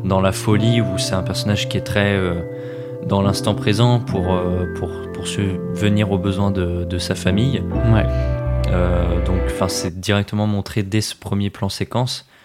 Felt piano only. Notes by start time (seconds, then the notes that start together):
Already playing: A#2 C4 D4 F4 A#4
0.51 B2 C3
0.58 D4 E4
0.65 G4
3.23 C3 B3 D4
3.29 E4 G4
4.09 F2 A3
4.16 C4 E4
4.23 G4
7.26 F2 A3 C4
7.32 E4 G4
7.71 B2 D4
7.76 E4 G4